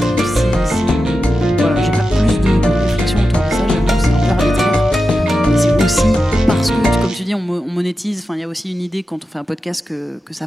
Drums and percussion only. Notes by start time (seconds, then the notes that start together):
0.00 high bongo
0.17 high bongo, short guiro, claves, maracas
0.35 high bongo, short guiro, maracas
0.52 high bongo, long guiro, maracas
0.70 high bongo, claves
0.87 high bongo, low bongo, short guiro, maracas
1.05 short guiro, maracas
1.23 high bongo, long guiro, claves, maracas
1.41 high bongo
1.58 high bongo, short guiro, maracas
1.76 high bongo, short guiro, maracas
1.93 high bongo, long guiro, claves, maracas
2.11 high bongo, maracas
2.28 high bongo, low bongo, short guiro, maracas
2.45 short guiro, claves, maracas
2.63 high bongo, long guiro, maracas
2.81 high bongo
2.98 high bongo, short guiro, claves, maracas
3.16 high bongo, short guiro, maracas
3.34 high bongo, long guiro, maracas
3.51 high bongo, claves
3.69 high bongo, low bongo, short guiro, maracas
3.86 short guiro, maracas
4.04 high bongo, long guiro, claves, maracas
4.22 high bongo
4.39 high bongo, short guiro, maracas
4.56 high bongo, short guiro, maracas
4.74 high bongo, long guiro, claves, maracas
4.92 high bongo, maracas
5.09 high bongo, low bongo, short guiro, maracas
5.26 short guiro, claves, maracas
5.44 high bongo, long guiro, maracas
5.62 high bongo
5.79 high bongo, short guiro, claves, maracas
5.97 high bongo, short guiro, maracas
6.14 high bongo, long guiro, maracas
6.32 high bongo, claves, maracas
6.49 high bongo, low bongo, short guiro, maracas
6.67 short guiro, maracas
6.84 low bongo, long guiro, claves, maracas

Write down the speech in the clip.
c'est, voilà, j'ai pas plus de, de réflexion autour de ça, j'avoue, c'est un peu arbitraire mais c'est aussi parce que, comme tu dis, on, monétise. Enfin, il y a aussi une idée quand on fait un podcast que, que ça